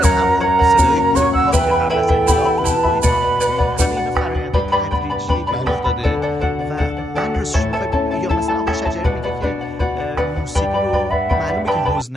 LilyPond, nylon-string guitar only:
\new Staff \with { instrumentName = "Nylon-string guitar" } { \time 2/4 \key g \lydian \tempo 4 = 80 fis,4 <ais cis' fis'>4 | e,4 <b e' g'>4 | b,4 <b d' fis'>4 | g,8 b8 d'8 b8 |
d8 fis'8 a'8 fis'8 | a,8 cis'8 e'8 cis'8 | b,8 d'8 fis'8 d'8 | g,4 <b d' g'>4 | }